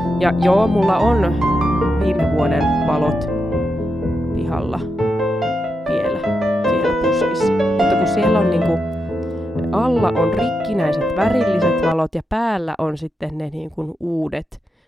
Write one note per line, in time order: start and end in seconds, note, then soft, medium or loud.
0.00 0.23 F1 medium
0.00 0.23 F2 medium
0.00 0.43 A5 loud
0.04 0.22 F3 soft
0.04 0.22 C4 soft
0.04 0.22 E4 medium
0.23 0.43 F1 medium
0.23 0.43 F2 medium
0.42 0.62 F3 soft
0.42 0.62 C4 soft
0.42 0.62 E4 soft
0.42 0.81 G5 medium
0.63 0.81 F1 medium
0.63 0.82 F2 medium
0.82 1.00 F3 soft
0.82 1.00 C4 soft
0.82 1.00 E4 soft
0.82 1.01 A5 medium
0.99 1.20 D1 medium
0.99 1.20 D2 medium
0.99 1.41 A#5 loud
1.22 1.40 F3 soft
1.22 1.41 A#3 soft
1.22 1.40 D4 soft
1.41 1.62 D1 medium
1.41 1.62 D2 medium
1.41 1.62 C6 loud
1.61 1.80 F3 soft
1.61 1.80 A#3 soft
1.61 1.80 D4 soft
1.61 1.81 D6 loud
1.81 2.00 D1 medium
1.81 2.00 D2 medium
1.81 2.00 A#4 medium
2.01 2.18 F3 soft
2.01 2.19 A#3 soft
2.01 2.19 D4 soft
2.01 2.19 D5 medium
2.19 2.39 E1 medium
2.19 2.39 E2 medium
2.19 2.39 E5 loud
2.39 2.59 E3 soft
2.39 2.59 G#3 soft
2.39 2.60 D4 soft
2.39 2.60 F5 medium
2.61 2.83 E1 soft
2.61 2.83 E2 medium
2.61 2.83 G#5 medium
2.81 3.04 E3 soft
2.81 3.04 G#3 soft
2.81 3.04 D4 soft
2.81 3.05 E5 medium
3.05 3.28 A1 soft
3.05 3.28 A2 soft
3.05 3.28 D5 medium
3.28 3.51 E3 soft
3.28 3.51 A3 soft
3.28 3.51 E4 soft
3.28 3.50 C5 medium
3.52 3.76 E1 soft
3.52 3.77 E2 soft
3.52 4.03 C5 medium
3.77 4.01 E3 soft
3.77 4.01 G#3 soft
3.77 4.01 E4 soft
4.02 4.29 E1 soft
4.02 4.29 E2 soft
4.02 4.76 B4 medium
4.29 4.51 E3 soft
4.29 4.51 G#3 soft
4.29 4.51 E4 soft
4.53 4.76 E1 soft
4.53 4.76 E2 soft
4.79 4.97 E3 soft
4.79 4.98 G#3 soft
4.79 4.98 E4 soft
4.99 5.41 A2 medium
4.99 5.20 A4 medium
5.19 5.42 C5 medium
5.42 5.81 E3 soft
5.42 5.82 C4 soft
5.42 5.64 F5 loud
5.46 5.82 E4 soft
5.64 5.85 E5 medium
5.86 6.22 E3 soft
5.86 6.22 C4 soft
5.86 6.22 E4 soft
5.86 6.05 D5 loud
6.05 6.24 C5 medium
6.24 6.64 G#2 medium
6.24 6.43 E5 loud
6.42 6.63 D5 loud
6.64 7.02 E3 medium
6.64 7.02 B3 soft
6.64 7.02 E4 medium
6.64 6.85 C5 loud
6.84 7.05 B4 loud
7.04 7.38 E3 medium
7.04 7.39 B3 medium
7.04 7.39 E4 medium
7.04 7.23 C5 loud
7.21 7.41 B4 medium
7.40 7.80 G2 medium
7.40 7.60 A4 loud
7.59 7.80 C#5 loud
7.79 8.18 E3 medium
7.79 8.19 C#4 medium
7.79 8.19 E4 medium
7.79 8.01 F5 loud
8.02 8.22 E5 medium
8.22 8.62 F2 medium
8.22 8.59 A3 soft
8.22 8.60 D4 soft
8.22 8.61 F4 soft
8.22 8.42 C5 loud
8.41 8.62 D5 medium
8.61 9.06 E2 medium
8.61 9.75 E5 medium
9.08 9.50 E3 soft
9.08 9.50 C4 soft
9.08 9.50 A4 soft
9.55 9.96 E2 medium
9.55 9.93 E3 soft
9.55 9.94 B3 soft
9.55 9.94 G#4 soft
9.96 10.38 A2 medium
9.96 10.17 A4 medium
10.16 10.38 C5 medium
10.39 10.80 E3 soft
10.39 10.79 C4 soft
10.39 10.79 E4 soft
10.39 10.61 F5 loud
10.60 10.82 E5 medium
10.80 11.19 E3 soft
10.80 11.19 C4 soft
10.80 11.20 E4 soft
10.80 11.02 D5 medium
11.01 11.22 C5 medium
11.21 11.62 G#2 medium
11.21 11.42 E5 loud
11.41 11.63 D5 loud
11.62 11.92 E3 medium
11.62 11.92 B3 soft
11.62 11.92 E4 medium
11.62 11.84 C5 loud
11.83 11.92 B4 loud